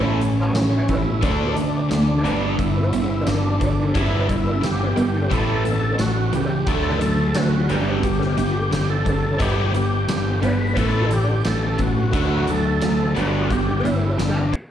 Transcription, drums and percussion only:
0.21 closed hi-hat medium
0.55 snare loud
0.55 closed hi-hat medium
0.55 tambourine loud
0.88 kick medium
0.88 closed hi-hat medium
1.23 kick loud
1.23 closed hi-hat medium
1.57 closed hi-hat medium
1.91 snare loud
1.91 closed hi-hat medium
1.91 tambourine loud
2.25 closed hi-hat medium
2.59 kick medium
2.59 closed hi-hat medium
2.93 closed hi-hat medium
3.27 snare medium
3.27 closed hi-hat medium
3.27 tambourine loud
3.61 kick medium
3.61 closed hi-hat medium
3.95 kick loud
3.95 closed hi-hat medium
4.29 kick medium
4.29 closed hi-hat medium
4.63 snare loud
4.63 closed hi-hat medium
4.63 tambourine loud
4.97 closed hi-hat medium
5.31 kick medium
5.31 closed hi-hat medium
5.65 closed hi-hat medium
5.99 snare loud
5.99 closed hi-hat medium
5.99 tambourine loud
6.33 closed hi-hat medium
6.67 kick loud
6.67 closed hi-hat medium
7.01 closed hi-hat medium
7.35 snare loud
7.35 closed hi-hat medium
7.35 tambourine loud
7.69 closed hi-hat medium
8.03 kick medium
8.03 closed hi-hat medium
8.21 snare soft
8.38 closed hi-hat medium
8.72 snare medium
8.72 closed hi-hat medium
8.72 tambourine loud
9.06 kick medium
9.06 closed hi-hat medium
9.40 kick loud
9.40 closed hi-hat medium
9.74 closed hi-hat medium
10.09 snare loud
10.09 closed hi-hat medium
10.09 tambourine loud
10.43 closed hi-hat medium
10.77 kick medium
10.77 closed hi-hat medium
11.11 closed hi-hat medium
11.45 snare medium
11.45 closed hi-hat medium
11.45 tambourine loud
11.78 kick medium
11.78 closed hi-hat medium
12.13 kick loud
12.13 closed hi-hat medium
12.47 closed hi-hat medium
12.81 snare loud
12.81 closed hi-hat medium
12.81 tambourine loud
13.16 closed hi-hat medium
13.50 kick medium
13.50 closed hi-hat medium
13.85 closed hi-hat medium
14.19 snare loud
14.19 closed hi-hat medium
14.19 tambourine loud

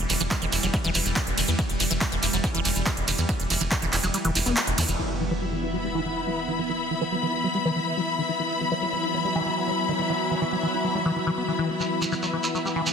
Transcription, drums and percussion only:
0.09 open hi-hat loud
0.09 ride medium
0.09 shekere medium
0.20 closed hi-hat medium
0.20 shekere soft
0.31 kick loud
0.31 clap loud
0.31 closed hi-hat medium
0.31 ride medium
0.31 shekere soft
0.42 closed hi-hat medium
0.52 open hi-hat loud
0.52 ride medium
0.52 shekere loud
0.63 closed hi-hat medium
0.63 shekere soft
0.74 kick loud
0.74 closed hi-hat medium
0.74 ride medium
0.74 shekere soft
0.84 closed hi-hat medium
0.94 open hi-hat loud
0.94 ride medium
0.94 shekere loud
1.05 closed hi-hat medium
1.05 shekere soft
1.16 kick loud
1.16 clap loud
1.16 closed hi-hat medium
1.16 ride medium
1.16 shekere soft
1.27 closed hi-hat medium
1.38 open hi-hat loud
1.38 ride medium
1.38 shekere medium
1.48 closed hi-hat medium
1.48 shekere soft
1.59 kick loud
1.59 closed hi-hat medium
1.59 ride medium
1.59 shekere soft
1.69 closed hi-hat medium
1.80 open hi-hat loud
1.80 ride medium
1.80 shekere medium
1.91 closed hi-hat medium
1.91 shekere medium
2.01 kick loud
2.01 clap loud
2.01 closed hi-hat medium
2.01 ride medium
2.01 shekere soft
2.12 closed hi-hat medium
2.23 open hi-hat loud
2.23 ride medium
2.23 shekere medium
2.33 closed hi-hat medium
2.33 shekere soft
2.44 kick loud
2.44 closed hi-hat medium
2.44 ride medium
2.44 shekere soft
2.55 closed hi-hat medium
2.65 open hi-hat loud
2.65 ride medium
2.65 shekere medium
2.75 closed hi-hat medium
2.75 shekere soft
2.86 kick loud
2.86 clap loud
2.86 closed hi-hat medium
2.86 ride medium
2.86 shekere soft
2.97 closed hi-hat medium
3.08 open hi-hat loud
3.08 ride medium
3.08 shekere loud
3.18 closed hi-hat medium
3.18 shekere soft
3.29 kick loud
3.29 closed hi-hat medium
3.29 ride medium
3.29 shekere soft
3.40 closed hi-hat medium
3.50 open hi-hat loud
3.50 ride medium
3.50 shekere medium
3.61 closed hi-hat medium
3.61 shekere soft
3.71 kick loud
3.71 clap loud
3.71 closed hi-hat medium
3.71 ride medium
3.71 shekere soft
3.82 closed hi-hat medium
3.93 clap medium
3.93 open hi-hat loud
3.93 ride medium
3.93 shekere medium
4.03 closed hi-hat medium
4.03 shekere soft
4.14 closed hi-hat medium
4.14 ride medium
4.14 shekere soft
4.25 closed hi-hat medium
4.35 open hi-hat loud
4.35 ride medium
4.35 shekere loud
4.46 closed hi-hat medium
4.46 shekere medium
4.57 clap loud
4.57 closed hi-hat medium
4.57 ride medium
4.57 shekere soft
4.67 closed hi-hat medium
4.78 open hi-hat loud
4.78 ride medium
4.78 shekere loud
4.89 closed hi-hat medium
4.89 shekere soft
11.80 shekere soft
12.02 shekere medium
12.12 shekere soft
12.22 shekere soft
12.44 shekere medium
12.55 shekere soft
12.66 shekere soft
12.87 shekere medium

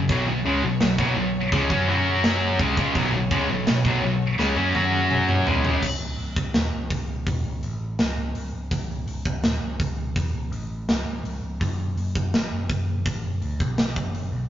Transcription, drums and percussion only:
0.09 kick loud
0.09 china medium
0.81 snare loud
0.81 china medium
0.98 kick loud
1.52 kick loud
1.52 china medium
1.70 kick loud
2.24 snare loud
2.24 china medium
2.59 kick loud
2.77 kick loud
2.95 kick loud
2.95 china medium
3.31 kick loud
3.67 snare loud
3.67 china medium
3.85 kick loud
4.39 snare medium
4.75 high tom medium
5.11 mid tom medium
5.29 mid tom medium
5.47 floor tom loud
5.65 floor tom medium
5.83 kick medium
5.83 crash loud
6.19 open hi-hat soft
6.36 kick loud
6.54 snare loud
6.54 open hi-hat medium
6.90 kick loud
6.90 open hi-hat medium
7.27 kick loud
7.27 open hi-hat medium
7.63 open hi-hat medium
7.99 snare loud
7.99 open hi-hat medium
8.35 open hi-hat medium
8.71 kick medium
8.71 open hi-hat medium
9.08 open hi-hat medium
9.25 kick loud
9.44 snare loud
9.44 open hi-hat medium
9.80 kick loud
9.80 open hi-hat medium
10.16 kick loud
10.16 open hi-hat medium
10.53 open hi-hat medium
10.89 snare loud
10.89 open hi-hat medium
11.25 open hi-hat medium
11.61 kick medium
11.61 open hi-hat medium
11.98 open hi-hat medium
12.15 kick loud
12.34 snare loud
12.34 open hi-hat medium
12.70 kick loud
12.70 open hi-hat medium
13.06 kick loud
13.06 open hi-hat medium
13.42 open hi-hat medium
13.60 kick loud
13.78 snare loud
13.78 open hi-hat medium
13.96 kick loud
14.15 open hi-hat medium

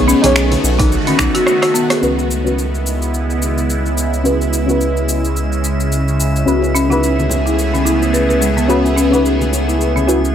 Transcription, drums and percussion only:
0.09 cabasa medium
0.24 open hi-hat medium
0.24 high conga medium
0.24 low conga medium
0.24 cabasa soft
0.36 finger snap medium
0.36 cabasa soft
0.52 open hi-hat soft
0.52 high bongo soft
0.52 high conga medium
0.52 cabasa soft
0.64 high bongo medium
0.64 cabasa medium
0.79 kick loud
0.79 open hi-hat medium
0.79 low conga medium
0.79 cabasa soft
0.92 cabasa soft
1.07 open hi-hat soft
1.07 high conga medium
1.07 cabasa soft
1.19 finger snap medium
1.19 kick medium
1.19 cabasa medium
1.35 open hi-hat medium
1.35 high conga soft
1.35 cabasa soft
1.47 cross-stick medium
1.47 cabasa soft
1.63 cross-stick medium
1.63 open hi-hat soft
1.63 cabasa soft
1.75 cabasa medium
1.90 cross-stick medium
1.90 open hi-hat medium
1.90 cabasa soft
2.03 cabasa soft
2.19 cabasa soft
2.31 cabasa medium
2.47 cabasa soft
2.59 cabasa soft
2.75 cabasa soft
2.86 cabasa medium
3.02 cabasa soft
3.14 cabasa soft
3.30 cabasa soft
3.42 cabasa medium
3.58 cabasa soft
3.70 cabasa soft
3.86 cabasa soft
3.98 cabasa medium
4.14 cabasa soft
4.25 cabasa soft
4.41 cabasa soft
4.53 cabasa medium
4.69 cabasa soft
4.81 cabasa soft
4.97 cabasa soft
5.09 cabasa medium
5.25 cabasa soft
5.37 cabasa soft
5.52 cabasa soft
5.64 cabasa medium
5.80 cabasa soft
5.92 cabasa soft
6.08 cabasa soft
6.20 cabasa medium
6.36 cabasa soft
6.48 cabasa soft
6.62 high bongo soft
6.62 cabasa soft
6.76 cabasa medium
6.91 high conga medium
6.91 cabasa soft
7.03 cabasa soft
7.18 high bongo soft
7.18 high conga medium
7.18 cabasa soft
7.30 high bongo soft
7.30 low conga medium
7.30 cabasa medium
7.47 cabasa soft
7.59 cabasa soft
7.75 high conga medium
7.75 cabasa soft
7.87 cabasa medium
8.02 high bongo soft
8.02 cabasa soft
8.14 cabasa soft
8.30 high conga soft
8.30 cabasa soft
8.42 cabasa medium
8.57 high conga medium
8.57 cabasa soft
8.70 cabasa soft
8.86 high bongo soft
8.86 cabasa soft
8.98 cabasa medium
9.13 high conga medium
9.13 cabasa soft
9.26 cabasa soft
9.41 high conga medium
9.41 cabasa soft
9.53 high bongo soft
9.53 cabasa medium
9.69 cabasa soft
9.81 cabasa soft
9.96 high conga medium
9.96 cabasa soft
10.09 cabasa medium
10.25 cabasa soft

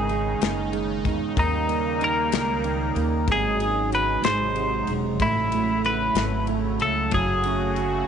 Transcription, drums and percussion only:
0.09 ride soft
0.42 snare loud
0.42 ride medium
0.73 ride soft
1.05 kick medium
1.05 ride soft
1.37 kick loud
1.37 ride medium
1.69 ride soft
2.01 ride soft
2.32 snare medium
2.32 ride medium
2.64 ride soft
2.96 ride soft
3.28 kick loud
3.28 ride medium
3.60 ride soft
3.92 ride soft
4.24 snare loud
4.24 ride medium
4.56 ride soft
4.87 ride soft
5.20 kick loud
5.20 ride medium
5.52 ride medium
5.85 ride soft
6.15 snare medium
6.15 ride medium
6.47 ride soft
6.80 ride soft
7.11 kick loud
7.11 ride medium
7.43 ride soft
7.76 ride soft

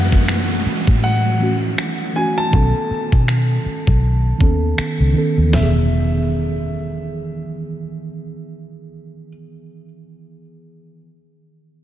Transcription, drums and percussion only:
0.12 kick medium
0.28 finger snap loud
0.87 kick medium
1.78 finger snap loud
2.53 kick medium
3.12 kick medium
3.28 finger snap loud
3.87 kick medium
4.41 kick medium
4.78 finger snap loud
5.53 snare medium
5.53 floor tom medium

